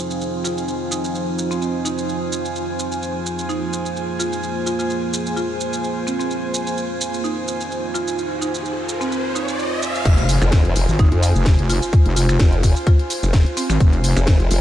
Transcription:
Already playing: ambient pad F3 C4 D#4, analog synth pad F4 C5 G#5
0.11 shaker
0.21 shaker
0.44 marimba F4, shaker
0.58 shaker
0.68 shaker
0.91 marimba D#4, shaker
1.04 shaker
1.15 shaker
1.39 shaker
1.51 marimba C4, shaker
1.62 marimba C4, shaker
1.85 marimba D#4, shaker
1.98 shaker
2.09 shaker
2.32 shaker
2.45 shaker
2.55 ambient pad A#3 G#4, shaker
2.79 shaker
2.92 shaker
3.03 shaker
3.26 shaker
3.39 shaker
3.49 marimba D#4, shaker
3.73 shaker
3.86 shaker
3.96 shaker
4.19 marimba F4, shaker
4.33 shaker
4.43 shaker
4.66 marimba F4, shaker
4.79 marimba F4, shaker
4.90 shaker
5.14 shaker
5.26 shaker
5.37 marimba F4, shaker
5.60 shaker
5.73 shaker
5.84 shaker
6.07 marimba C4, shaker
6.20 marimba C4, shaker
6.30 ambient pad D#4, riser, shaker
6.54 shaker
6.67 shaker
6.78 shaker
7.01 shaker
7.14 shaker
7.24 marimba D#4, shaker
7.48 shaker
7.61 shaker
7.71 shaker
7.94 marimba F4, shaker
8.08 shaker
8.18 shaker
8.41 marimba D#4, shaker
8.54 shaker
8.65 shaker
8.89 shaker
9.01 marimba C4, shaker
9.12 marimba C4, shaker
9.35 marimba D#4, shaker
9.48 shaker
9.59 shaker
9.82 shaker
9.95 shaker
10.05 wobble bass F1, kick, closed hi-hat, crash, impact, shaker
10.18 closed hi-hat
10.29 open hi-hat, shaker
10.42 wobble bass F1, finger snap, closed hi-hat, shaker
10.52 kick, snare, closed hi-hat, shaker
10.65 closed hi-hat
10.76 wobble bass F1, open hi-hat, shaker
10.88 wobble bass G#1, shaker
10.99 marimba D#4, kick, closed hi-hat, shaker
11.12 wobble bass F2, closed hi-hat
11.23 open hi-hat, shaker
11.35 wobble bass F1, shaker
11.46 kick, snare, closed hi-hat, shaker
11.59 wobble bass F1, closed hi-hat
11.70 marimba F4, open hi-hat, shaker
11.83 shaker
11.93 kick, closed hi-hat, shaker
12.06 wobble bass F1, closed hi-hat
12.16 marimba F4, open hi-hat, shaker
12.29 marimba F4, finger snap, closed hi-hat, shaker
12.39 wobble bass F1, kick, snare, closed hi-hat, shaker
12.53 closed hi-hat
12.63 kick, open hi-hat, shaker
12.76 shaker
12.87 marimba F4, kick, closed hi-hat, shaker
12.99 closed hi-hat
13.10 open hi-hat, shaker
13.23 wobble bass F1, shaker
13.33 kick, snare, closed hi-hat, shaker
13.46 closed hi-hat
13.57 marimba C4, open hi-hat, shaker
13.70 wobble bass G#1, marimba C4, finger snap, shaker
13.80 wobble bass F1, kick, closed hi-hat, shaker
13.93 closed hi-hat
14.04 open hi-hat, shaker
14.17 wobble bass F1, finger snap, shaker
14.27 kick, snare, closed hi-hat, shaker
14.40 closed hi-hat
14.51 wobble bass F1, open hi-hat, shaker

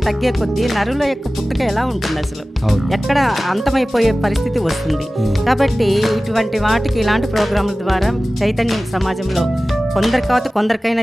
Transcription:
0.02 fretless electric bass C#2, fm electric piano G#4, kick, closed hi-hat, maracas
0.24 fm electric piano G4, maracas
0.35 fm electric piano F3 A#3 D#4, kick, closed hi-hat, maracas
0.49 fm electric piano G#4
0.56 closed hi-hat, maracas
0.61 snare
0.68 finger snap, snare, clap, closed hi-hat, maracas
0.92 maracas
1.02 muted fretless electric bass stroke, closed hi-hat
1.24 fretless electric bass C2, maracas
1.35 fm electric piano F3 A#3 D#4, closed hi-hat, maracas
1.55 kick, maracas
1.69 closed hi-hat
1.90 maracas
2.02 finger snap, snare, clap, closed hi-hat, maracas
2.23 kick, maracas
2.35 closed hi-hat
2.56 kick, maracas
2.69 fretless electric bass A#1, fm electric piano C#3 G#3 C4, kick, closed hi-hat, maracas
2.91 maracas
3.03 fm electric piano C5, closed hi-hat, maracas
3.24 maracas
3.28 snare
3.35 finger snap, snare, clap, closed hi-hat, maracas
3.57 fm electric piano C#5, maracas
3.68 kick, closed hi-hat, maracas
3.88 closed hi-hat, maracas
3.94 snare
4.01 fretless electric bass A1, fm electric piano D#3 G3 C#4 A4, closed hi-hat, maracas
4.24 maracas
4.35 fm electric piano B4, kick, closed hi-hat, maracas
4.57 maracas
4.69 fretless electric bass A1, fm electric piano C#5, finger snap, snare, clap, closed hi-hat, maracas
4.90 fm electric piano D#5, kick, maracas
5.01 closed hi-hat, maracas
5.16 fm electric piano G4
5.25 fretless electric bass F#1, maracas
5.35 fretless electric bass G#1, fm electric piano G#4, kick, closed hi-hat, maracas
5.58 fm electric piano A#4, maracas
5.68 fm electric piano C3 G#3 A#3, kick, closed hi-hat, maracas
5.82 fm electric piano G#4
5.89 closed hi-hat, maracas
5.95 snare
6.01 fm electric piano C#5, finger snap, snare, clap, closed hi-hat, maracas
6.24 maracas
6.35 fm electric piano C5, muted fretless electric bass stroke, closed hi-hat
6.55 fretless electric bass G1, closed hi-hat, maracas
6.68 fm electric piano G#4, closed hi-hat, maracas
6.89 kick, maracas
7.02 fm electric piano G4, closed hi-hat
7.24 maracas
7.36 fm electric piano A#4, finger snap, snare, clap, closed hi-hat, maracas
7.57 fm electric piano G#4, kick, maracas
7.68 closed hi-hat
7.82 fm electric piano F4
7.90 kick, maracas
8.02 fretless electric bass A1, fm electric piano C3 G3 B3 F#4, kick, closed hi-hat, maracas
8.24 maracas
8.36 closed hi-hat, maracas
8.57 maracas
8.68 finger snap, snare, clap, closed hi-hat, maracas
8.91 maracas
9.01 fm electric piano A4, muted fretless electric bass stroke, kick, closed hi-hat
9.22 fretless electric bass C2, closed hi-hat, maracas
9.28 snare
9.35 fretless electric bass D2, fm electric piano B2 E3 F#3 B3 E5, closed hi-hat, maracas
9.57 maracas
9.69 fretless electric bass A1, fm electric piano D5, kick, closed hi-hat
9.90 maracas
10.03 fretless electric bass B1, finger snap, snare, clap, closed hi-hat, maracas
10.23 kick, maracas
10.35 fm electric piano C#5, open hi-hat

